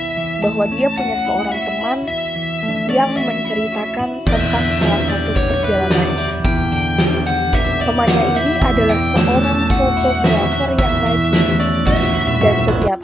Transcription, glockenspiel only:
4.27 4.81 G6 medium
4.81 5.08 A6 soft
5.09 5.36 G6 medium
5.37 5.90 D6 medium
5.91 6.18 D6 medium
6.18 6.44 G6 medium
6.45 6.99 G6 medium
7.26 7.53 G6 medium
7.53 8.06 D6 medium
8.08 8.35 D6 medium
8.34 8.61 G6 medium
8.61 9.16 E6 medium
9.16 9.43 F#6 medium
9.43 9.70 E6 medium
9.70 10.23 C#6 medium
10.24 10.51 C#6 medium
10.52 10.79 F#6 medium
10.78 11.33 E6 medium
11.33 11.60 F#6 medium
11.60 11.87 E6 medium
11.87 12.40 C#6 medium
12.41 12.68 C#6 medium
12.68 12.88 F#6 medium

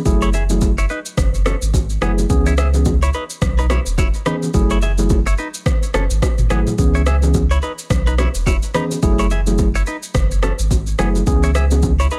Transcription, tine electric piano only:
0.05 0.27 F#3 medium
0.05 0.28 A3 medium
0.05 0.28 E4 medium
0.05 0.28 G#4 loud
0.50 0.70 F#3 medium
0.50 0.70 A3 medium
0.50 0.70 E4 medium
0.50 0.70 G#4 medium
2.02 2.24 F#3 medium
2.02 2.24 A3 medium
2.02 2.24 E4 medium
2.02 2.24 G#4 medium
2.30 2.52 E3 medium
2.30 2.52 B3 medium
2.30 2.52 C#4 medium
2.30 2.52 G#4 loud
2.74 2.94 E3 medium
2.74 2.94 B3 medium
2.74 2.94 C#4 medium
2.74 2.94 G#4 medium
4.26 4.48 E3 medium
4.26 4.48 B3 medium
4.26 4.48 C#4 medium
4.26 4.48 G#4 medium
4.54 4.76 F#3 medium
4.54 4.76 A3 medium
4.54 4.76 E4 medium
4.54 4.76 G#4 loud
4.98 5.18 F#3 medium
4.98 5.18 A3 medium
4.98 5.18 E4 medium
4.98 5.18 G#4 medium
6.50 6.72 F#3 medium
6.50 6.73 A3 medium
6.50 6.73 E4 medium
6.50 6.73 G#4 medium
6.78 7.00 E3 loud
6.78 7.00 B3 medium
6.78 7.01 C#4 medium
6.78 7.01 G#4 loud
7.22 7.42 E3 medium
7.22 7.43 B3 medium
7.22 7.43 C#4 medium
7.22 7.43 G#4 medium
8.74 8.97 E3 medium
8.74 8.97 B3 medium
8.74 8.97 C#4 medium
8.74 8.97 G#4 medium
9.02 9.25 F#3 medium
9.02 9.25 A3 medium
9.02 9.25 E4 medium
9.02 9.25 G#4 loud
9.47 9.67 F#3 medium
9.47 9.67 A3 medium
9.47 9.67 E4 medium
9.47 9.67 G#4 medium
10.99 11.21 F#3 medium
10.99 11.21 A3 medium
10.99 11.21 E4 medium
10.99 11.21 G#4 medium
11.27 11.49 E3 loud
11.27 11.49 B3 medium
11.27 11.49 C#4 medium
11.27 11.49 G#4 loud
11.71 11.91 E3 medium
11.71 11.91 B3 medium
11.71 11.91 C#4 medium
11.71 11.91 G#4 medium

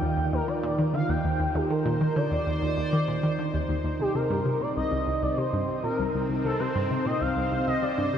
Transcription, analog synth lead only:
0.00 0.32 G5 loud
0.33 0.49 A#4 medium
0.48 0.93 D5 loud
0.94 1.10 F5 medium
1.09 1.56 G5 loud
1.55 1.72 G4 medium
1.70 2.18 A#4 medium
2.16 2.77 D5 loud
2.77 3.65 D5 medium
4.00 4.16 G4 medium
4.15 4.62 A#4 loud
4.61 4.76 D5 loud
4.76 5.24 D#5 loud
5.22 5.39 D5 loud
5.37 5.83 C5 loud
5.83 6.26 A#4 medium
6.44 6.61 A4 loud
6.60 7.07 C5 loud
7.06 7.22 D#5 loud
7.21 7.66 F5 loud
7.67 7.84 D#5 loud
7.82 8.17 D5 loud

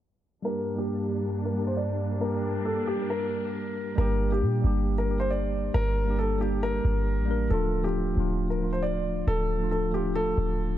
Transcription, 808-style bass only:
3.98 4.44 G1 loud
4.42 4.63 A#2 loud
4.64 5.70 G1 loud
5.75 6.81 G1 loud
6.85 7.20 G1 loud
7.18 7.49 A1 loud
7.51 8.14 D1 loud
8.17 9.23 D1 loud
9.27 10.34 D1 loud
10.38 10.78 D1 loud

